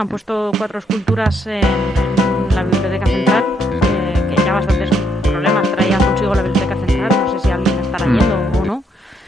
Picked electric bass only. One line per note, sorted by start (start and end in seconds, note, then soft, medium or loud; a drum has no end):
1.62 1.91 C2 loud
1.95 2.14 C2 medium
2.17 2.46 B1 medium
2.50 2.69 A1 medium
2.73 3.08 G1 medium
3.06 3.39 C3 medium
3.60 3.70 C2 medium
3.72 3.81 E2 medium
3.82 4.10 D2 loud
4.15 4.34 F2 medium
4.37 4.65 D2 medium
4.70 4.89 D2 medium
4.92 5.20 A1 medium
5.25 5.57 D3 medium
5.79 5.89 A2 medium
5.91 6.00 B1 medium
6.00 6.29 C2 medium
6.46 6.55 C2 medium
6.57 6.85 G1 medium
6.88 7.07 C3 medium
7.27 muted picked electric bass stroke soft
7.44 7.91 C2 medium
7.99 8.18 C#2 medium
8.20 8.58 D2 loud
8.65 8.69 F2 medium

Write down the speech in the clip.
Han puesto cuatro esculturas en, en la Biblioteca Central, Sí. eh, que ya bastantes problemas traía consigo la Biblioteca Central. No sé si alguien estará Mm. yendo o no.